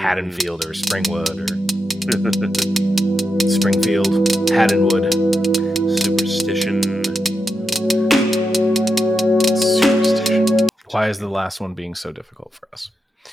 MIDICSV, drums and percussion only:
0, 0, Header, 1, 2, 480
1, 0, Start_track
1, 0, Key_signature, 1, "minor"
1, 0, Tempo, 428571
1, 451, Time_signature, 4, 2, 24, 8
1, 11973, End_track
2, 0, Start_track
2, 0, Title_t, "Drums"
2, 451, Note_on_c, 9, 42, 74
2, 563, Note_off_c, 9, 42, 0
2, 692, Note_on_c, 9, 42, 47
2, 804, Note_off_c, 9, 42, 0
2, 934, Note_on_c, 9, 42, 43
2, 976, Note_off_c, 9, 42, 0
2, 976, Note_on_c, 9, 42, 58
2, 1011, Note_off_c, 9, 42, 0
2, 1011, Note_on_c, 9, 42, 70
2, 1123, Note_off_c, 9, 42, 0
2, 1172, Note_on_c, 9, 42, 74
2, 1284, Note_off_c, 9, 42, 0
2, 1413, Note_on_c, 9, 42, 72
2, 1525, Note_off_c, 9, 42, 0
2, 1655, Note_on_c, 9, 42, 46
2, 1767, Note_off_c, 9, 42, 0
2, 1893, Note_on_c, 9, 42, 73
2, 2005, Note_off_c, 9, 42, 0
2, 2133, Note_on_c, 9, 42, 47
2, 2245, Note_off_c, 9, 42, 0
2, 2260, Note_on_c, 9, 42, 33
2, 2372, Note_off_c, 9, 42, 0
2, 2373, Note_on_c, 9, 42, 71
2, 2485, Note_off_c, 9, 42, 0
2, 2612, Note_on_c, 9, 42, 46
2, 2724, Note_off_c, 9, 42, 0
2, 2853, Note_on_c, 9, 42, 44
2, 2896, Note_off_c, 9, 42, 0
2, 2896, Note_on_c, 9, 42, 55
2, 2933, Note_off_c, 9, 42, 0
2, 2933, Note_on_c, 9, 42, 70
2, 3045, Note_off_c, 9, 42, 0
2, 3094, Note_on_c, 9, 42, 72
2, 3206, Note_off_c, 9, 42, 0
2, 3333, Note_on_c, 9, 42, 69
2, 3445, Note_off_c, 9, 42, 0
2, 3572, Note_on_c, 9, 42, 47
2, 3684, Note_off_c, 9, 42, 0
2, 3809, Note_on_c, 9, 42, 71
2, 3921, Note_off_c, 9, 42, 0
2, 4049, Note_on_c, 9, 42, 46
2, 4161, Note_off_c, 9, 42, 0
2, 4177, Note_on_c, 9, 42, 32
2, 4289, Note_off_c, 9, 42, 0
2, 4290, Note_on_c, 9, 42, 68
2, 4402, Note_off_c, 9, 42, 0
2, 4531, Note_on_c, 9, 42, 45
2, 4643, Note_off_c, 9, 42, 0
2, 4771, Note_on_c, 9, 42, 42
2, 4814, Note_off_c, 9, 42, 0
2, 4814, Note_on_c, 9, 42, 55
2, 4851, Note_off_c, 9, 42, 0
2, 4851, Note_on_c, 9, 42, 68
2, 4963, Note_off_c, 9, 42, 0
2, 5011, Note_on_c, 9, 42, 70
2, 5123, Note_off_c, 9, 42, 0
2, 5252, Note_on_c, 9, 42, 66
2, 5364, Note_off_c, 9, 42, 0
2, 5491, Note_on_c, 9, 42, 46
2, 5603, Note_off_c, 9, 42, 0
2, 5731, Note_on_c, 9, 42, 68
2, 5843, Note_off_c, 9, 42, 0
2, 5970, Note_on_c, 9, 42, 45
2, 6082, Note_off_c, 9, 42, 0
2, 6098, Note_on_c, 9, 42, 31
2, 6210, Note_off_c, 9, 42, 0
2, 6210, Note_on_c, 9, 42, 68
2, 6322, Note_off_c, 9, 42, 0
2, 6450, Note_on_c, 9, 42, 44
2, 6562, Note_off_c, 9, 42, 0
2, 6690, Note_on_c, 9, 42, 41
2, 6731, Note_off_c, 9, 42, 0
2, 6731, Note_on_c, 9, 42, 53
2, 6768, Note_off_c, 9, 42, 0
2, 6768, Note_on_c, 9, 42, 65
2, 6880, Note_off_c, 9, 42, 0
2, 6928, Note_on_c, 9, 42, 68
2, 7040, Note_off_c, 9, 42, 0
2, 7168, Note_on_c, 9, 42, 66
2, 7280, Note_off_c, 9, 42, 0
2, 7408, Note_on_c, 9, 42, 44
2, 7520, Note_off_c, 9, 42, 0
2, 7648, Note_on_c, 9, 42, 67
2, 7760, Note_off_c, 9, 42, 0
2, 7888, Note_on_c, 9, 42, 45
2, 8000, Note_off_c, 9, 42, 0
2, 8015, Note_on_c, 9, 42, 30
2, 8127, Note_off_c, 9, 42, 0
2, 8128, Note_on_c, 9, 42, 69
2, 8240, Note_off_c, 9, 42, 0
2, 8371, Note_on_c, 9, 42, 44
2, 8483, Note_off_c, 9, 42, 0
2, 8609, Note_on_c, 9, 42, 42
2, 8651, Note_off_c, 9, 42, 0
2, 8651, Note_on_c, 9, 42, 54
2, 8688, Note_off_c, 9, 42, 0
2, 8688, Note_on_c, 9, 42, 68
2, 8800, Note_off_c, 9, 42, 0
2, 8850, Note_on_c, 9, 42, 69
2, 8962, Note_off_c, 9, 42, 0
2, 9091, Note_on_c, 9, 38, 107
2, 9091, Note_on_c, 9, 42, 69
2, 9203, Note_off_c, 9, 38, 0
2, 9203, Note_off_c, 9, 42, 0
2, 9331, Note_on_c, 9, 42, 45
2, 9443, Note_off_c, 9, 42, 0
2, 9571, Note_on_c, 9, 42, 70
2, 9683, Note_off_c, 9, 42, 0
2, 9811, Note_on_c, 9, 42, 46
2, 9923, Note_off_c, 9, 42, 0
2, 9937, Note_on_c, 9, 42, 31
2, 10049, Note_off_c, 9, 42, 0
2, 10051, Note_on_c, 9, 42, 71
2, 10163, Note_off_c, 9, 42, 0
2, 10292, Note_on_c, 9, 42, 47
2, 10404, Note_off_c, 9, 42, 0
2, 10532, Note_on_c, 9, 42, 43
2, 10575, Note_off_c, 9, 42, 0
2, 10575, Note_on_c, 9, 42, 57
2, 10611, Note_off_c, 9, 42, 0
2, 10611, Note_on_c, 9, 42, 71
2, 10723, Note_off_c, 9, 42, 0
2, 10771, Note_on_c, 9, 42, 73
2, 10883, Note_off_c, 9, 42, 0
2, 11011, Note_on_c, 9, 38, 102
2, 11011, Note_on_c, 9, 42, 71
2, 11123, Note_off_c, 9, 38, 0
2, 11123, Note_off_c, 9, 42, 0
2, 11250, Note_on_c, 9, 42, 47
2, 11362, Note_off_c, 9, 42, 0
2, 11491, Note_on_c, 9, 42, 71
2, 11603, Note_off_c, 9, 42, 0
2, 11730, Note_on_c, 9, 42, 47
2, 11842, Note_off_c, 9, 42, 0
2, 11857, Note_on_c, 9, 42, 32
2, 11969, Note_off_c, 9, 42, 0
2, 11973, End_track
0, 0, End_of_file